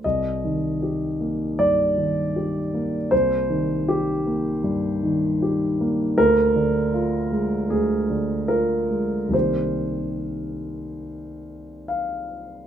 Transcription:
X:1
M:4/4
L:1/8
Q:1/4=78
K:Cm
V:1 name="Grand piano"
e4 d4 | c2 G4- G z | B4 A2 B2 | c6 f2 |]
V:2 name="Grand piano" clef=bass
C,, E, G B, G,, E, G B, | C,, E,2 B, G,, E, G B, | D,, D, F A, D,, D, F A, | [C,,E,B,G]8 |]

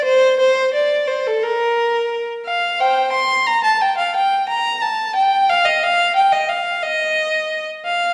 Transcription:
X:1
M:4/4
L:1/16
Q:1/4=88
K:Gm
V:1 name="Violin"
c2 c2 d2 c A B4- B z f2 | [cg]2 c'2 b a g f g2 b2 a2 g2 | f e f2 g e f2 e4- e z f2 |]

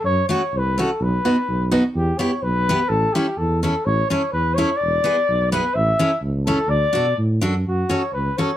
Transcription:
X:1
M:2/4
L:1/8
Q:1/4=126
K:D
V:1 name="Flugelhorn"
c c B A | B3 z | G c B2 | A G A A |
c c B c | d3 B | e2 z A | d2 z2 |
[K:F#m] F c B c |]
V:2 name="Steel-string acoustic guitar"
z [A,CF] z [A,CF] | z [B,^DF] z [B,DF] | z [B,EG] z [B,EG] | z [CEA] z [CEA] |
z [CEA] z [CEA] | z [B,E^G] z [B,EG] | z [CEA] z [CEA] | z [DFA] z [DFA] |
[K:F#m] z [CFA] z [CFA] |]
V:3 name="Tuba" clef=bass
F,, z =C,,2 | B,,, z B,,,2 | E,, z B,,,2 | A,,, z E,,2 |
A,,, z E,,2 | E,,, z B,,,2 | A,,, z C,,2 | D,, B,, A,, F,, |
[K:F#m] F,, z C,, z |]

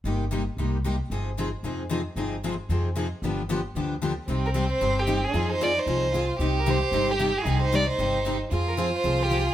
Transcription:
X:1
M:4/4
L:1/8
Q:"Swing" 1/4=227
K:Cm
V:1 name="Violin"
z8 | z8 | z8 | z8 |
z B c c2 G2 A- | A c d c4 z | z B c c2 G2 A- | A c d c4 z |
z B c c2 G2 A |]
V:2 name="Violin"
z8 | z8 | z8 | z8 |
C8 | E6 F2 | G8 | E6- E z |
F8 |]
V:3 name="Steel-string acoustic guitar"
[C,G,B,EG] z [C,G,B,EG] z [C,G,B,EG] z [C,G,B,EG] z | [C,F,CEA] z [C,F,CEA] z [C,F,CEA] z [C,F,CEA] z | [C,F,CEA] z [C,F,CEA] z [C,F,CEA] z [C,F,CEA] z | [D,F,=B,DG] z [D,F,B,DG] z [D,F,B,DG] z [D,F,B,DG] z |
[C,G,CEG] z [C,G,CEG] z [C,G,CEG] z [C,G,CEG] z | [F,CFA] z [F,CFA] z [F,CFA] z [F,CFA] z | [C,G,CEG] z [C,G,CEG] z [C,G,CEG] z [C,G,CEG] z | [C,G,CEG] z [C,G,CEG] z [C,G,CEG] z [C,G,CEG] z |
[F,CFA] z [F,CFA] z [F,CFA] z [F,CFA] z |]
V:4 name="Steel-string acoustic guitar"
[C,G,B,EG] z [C,G,B,EG] z [C,G,B,EG] z [C,G,B,EG] z | [C,F,CEA] z [C,F,CEA] z [C,F,CEA] z [C,F,CEA] z | [C,F,CEA] z [C,F,CEA] z [C,F,CEA] z [C,F,CEA] z | [D,F,=B,DG] z [D,F,B,DG] z [D,F,B,DG] z [D,F,B,DG] z |
[C,G,CEG] z [C,G,CEG] z [C,G,CEG] z [C,G,CEG] z | [F,CFA] z [F,CFA] z [F,CFA] z [F,CFA] z | [C,G,CEG] z [C,G,CEG] z [C,G,CEG] z [C,G,CEG] z | [C,G,CEG] z [C,G,CEG] z [C,G,CEG] z [C,G,CEG] z |
[F,CFA] z [F,CFA] z [F,CFA] z [F,CFA] z |]
V:5 name="Upright bass" clef=bass
G,,,4 C,,4 | G,,,4 F,,4 | G,,,4 F,,4 | G,,,4 D,,4 |
C,,4 G,,,4 | F,,4 C,,4 | C,,4 G,,,4 | C,,4 G,,,4 |
F,,4 C,,4 |]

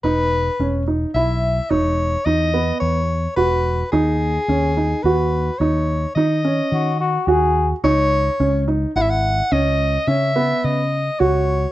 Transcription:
X:1
M:7/4
L:1/16
Q:1/4=108
K:G#phr
V:1 name="Soprano saxophone"
B6 z2 e4 c4 d4 c4 B4 | G8 B4 c4 d8 z4 | c6 z2 f/2 e/2 f3 d4 e4 d4 c4 |]
V:2 name="Trombone"
z24 z4 | z16 z4 F2 F2 G3 z | z24 z4 |]
V:3 name="Grand piano"
D4 C2 D2 E4 D4 D2 B,4 z2 F4 | D4 C2 D2 F4 D4 D2 C4 z2 F4 | D4 C2 D2 E4 C4 C2 B,4 z2 F4 |]
V:4 name="Fretless electric bass" clef=bass
E,,,4 E,,,4 B,,,4 E,,,4 E,,4 E,,4 E,,,4 | D,,4 D,,4 D,,4 D,,4 D,4 D,4 D,,4 | C,,4 C,,4 G,,,4 C,,4 C,4 C,4 C,,4 |]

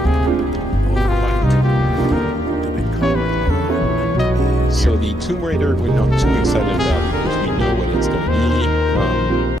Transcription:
X:1
M:4/4
L:1/8
Q:"Swing" 1/4=175
K:Eb
V:1 name="Trumpet"
A z4 G F2 | E G3 B z3 | z ^c =B2 =A c3 | ^d z6 z |
z3 =A B D F _A | G B c A G z B2 | c c B2 c3 z |]
V:2 name="Grand piano"
z [A,CDF] z6 | z3 [B,DEF] z2 [B,DEF]2 | z [=B,^C=EG] z3 [B,CE=A] z2 | z [^G,^C^D^F]3 z4 |
[A,B,EG] z [A,B,EA] z [=A,_DE_G] [_A,C=DF]2 z | z6 [G,B,CF] z | z6 [G,B,CF] z |]
V:3 name="Trombone" clef=bass
C, z4 =B,, B,,2 | G,, B,,3 D, z3 | z =E, E,2 ^C, E,3 | ^F, z6 z |
z3 C, D, F,, A,, C, | B,, D, E, C, B,, z E,2 | E, E, E,2 E,3 z |]
V:4 name="Upright bass" clef=bass
D,,4 G,,,4 | C,,2- (3C,, D,, _C,, E,,4 | =A,,,4 =E,,2 B,,,2 | =B,,,4 ^D,,3 z |
F,,2 C,,2 B,,,4 | E,,4 B,,,3 z | E,,4 B,,,4 |]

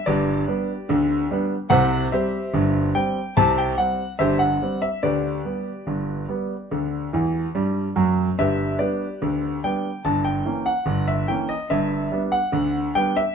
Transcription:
X:1
M:2/4
L:1/16
Q:1/4=72
K:G
V:1 name="Grand piano"
[GBd]8 | [cf]2 [Gce]4 g2 | a g f2 [Gce] f2 e | [GBd]8- |
[GBd]4 z4 | [GBe]2 [GBd]4 g2 | a g2 f2 e g _e | e3 f3 g e |]
V:2 name="Grand piano" clef=bass
[G,,,G,,]2 [G,B,D]2 [D,,D,]2 [G,B,D]2 | [C,,C,]2 [G,C]2 [G,,,G,,]2 [G,C]2 | [C,,C,]2 [G,C]2 [G,,,G,,]2 [G,C]2 | [D,,D,]2 [G,B,]2 [G,,,G,,]2 [G,B,]2 |
[D,,D,]2 [E,,E,]2 [G,,G,]2 [F,,F,]2 | [G,,,G,,]2 [G,B,D]2 [D,,D,]2 [G,B,D]2 | [G,,,G,,]2 [E,_B,_D]2 [G,,,G,,]2 [E,B,D]2 | [G,,,G,,]2 [G,B,D]2 [D,,D,]2 [G,B,D]2 |]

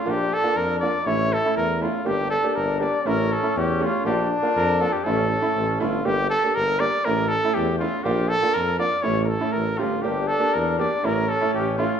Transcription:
X:1
M:2/4
L:1/16
Q:1/4=120
K:none
V:1 name="Cornet"
G2 A2 _B2 d2 | ^c2 A2 _B2 F2 | G2 A2 _B2 d2 | _B2 A2 G2 F2 |
G2 z2 _B2 A G | A6 F2 | G2 A2 _B2 d2 | _B2 A2 G2 F2 |
G2 A2 _B2 d2 | ^c3/2 _B/2 A2 B2 F2 | G2 A2 _B2 d2 | _B2 A2 G2 F2 |]
V:2 name="Trombone"
D8 | E6 z2 | D8 | ^C8 |
D8 | ^C4 C4 | z8 | z8 |
z8 | z8 | D8 | ^C8 |]
V:3 name="Upright piano"
[_B,DF]2 z [B,DF] z2 [B,DF] z | [A,^CE]2 z [A,CE] z2 [A,CE] z | [_B,DG]2 z [B,DG] z2 [B,DG] z | [A,^CE]2 z [A,CE] z2 [A,CG] z |
[_B,DF]2 z [B,DF] z2 [B,DF] z | [A,^CE]2 z [A,CE] z2 [A,CE] z | [_B,DG]2 z [B,DG] z2 [B,DG] z | [A,^CE]2 z [A,CE] z2 [A,CE] z |
[_B,DF]2 z [B,DF] z2 [B,DF] z | [A,^CE]2 z [A,CE] z2 [A,CG] z | [_B,DG]2 z [B,DG] z2 [B,DG] z | [A,^CE]2 z [A,CE] z2 [A,CE] z |]
V:4 name="Tuba" clef=bass
_B,,,4 F,,4 | A,,,4 E,,4 | G,,,4 G,,,4 | A,,,4 E,,4 |
_B,,,4 F,,4 | A,,,4 A,,,2 G,,,2 | G,,,4 G,,,4 | A,,,4 E,,4 |
_B,,,4 F,,4 | A,,,4 A,,,2 G,,,2 | G,,,4 E,,4 | A,,,4 A,,,4 |]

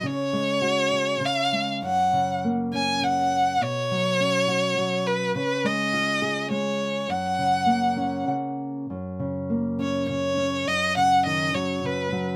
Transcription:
X:1
M:3/4
L:1/16
Q:1/4=102
K:F#
V:1 name="Violin"
c8 e3 z | f4 z2 g2 f4 | c8- c2 B2 | B2 d6 c4 |
f8 z4 | z6 c2 c4 | d2 f2 d2 c2 B3 z |]
V:2 name="Nylon-string guitar" clef=bass
C,2 G,2 F2 G2 C,2 G,2 | F,,2 C,2 A,2 C2 C,4 | B,,2 F,2 C2 F2 F,4 | C,2 G,2 E2 G2 G,4 |
F,,2 C,2 A,2 [Cc]2 [C,f]4 | F,,2 C,2 A,2 C2 C,2 C2 | F,,2 C,2 D,2 F,2 C,2 F,2 |]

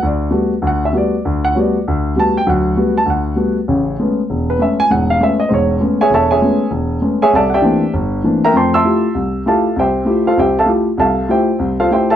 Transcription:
X:1
M:4/4
L:1/8
Q:"Swing" 1/4=197
K:G
V:1 name="Grand piano"
d3 z f e d2- | d f [^cd]3 z a g | f3 a f3 z | z4 z B e ^g |
f =f e _e [c^c]2 z [^Gc=e^g] | [A^cea] [^Gce^g]3 z3 [Gceg] | [Adea] [Gdefg]3 z3 [_Beg_b] | [K:F] [cgac'] [eac'e']3 z2 [Aefa]2 |
[Gceg]3 [FAcf] [Gceg] [Aefa] z2 | [Aefa]2 [ceg]3 [FAcf] [ceg] [Aefa] |]
V:2 name="Grand piano"
D,,2 [G,A,B,F] z D,,2 [G,A,B,F] z | D,,2 [G,A,B,F] z D,,2 [G,A,B,F] z | [D,,F,]2 [G,A,B,F] z D,,2 [G,A,B,F] z | [A,,,^C,]2 [^G,A,B,^C] z E,,,2 [G,A,B,C] z |
[E,,,^G,,]2 [^G,A,B,^C] z [E,,,G,,]2 [G,A,B,C] z | E,,,2 [^G,A,B,^C] z E,,,2 [G,A,B,C] z | C,,2 [E,A,_B,CD] z G,,,2 [E,A,B,CD] z | [K:F] [F,,A,]2 [A,EFG] z C,,2 [A,EFG] z |
C,,2 [A,EFG] z C,,2 [A,EFG] z | C,,2 [A,EFG] z C,,2 [A,EFG] z |]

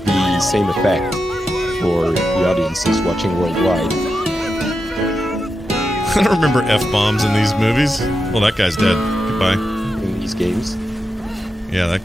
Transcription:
X:1
M:4/4
L:1/16
Q:"Swing 16ths" 1/4=82
K:A
V:1 name="Steel-string acoustic guitar"
G6 F2 F4 c3 z | A6 F2 E2 E4 z2 | G6 F2 C4 z4 | A,16 |]
V:2 name="Nylon-string guitar"
[B,,F,CFB]3 [B,,F,] [B,,F,CFB]2 [B,,F,]2 z [B,,F,] [B,,F,]2 [B,,F,CFB]2 [B,,F,]2 | [A,CEB]3 [A,C] [A,CEB]2 [A,C]2 z [A,C] [A,C]2 [A,CEB]2 [A,C]2 | [B,,F,B,CF]3 [B,,F,] [B,,F,B,CF]2 [B,,F,]2 z [B,,F,] [B,,F,]2 [B,,F,B,CF]2 [B,,F,]2 | [A,CEB]16 |]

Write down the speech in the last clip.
the same effect for the audiences watching worldwide. I don't remember f bombs in these movies. Well, that guy's dead. Goodbye. in these games. Yeah, that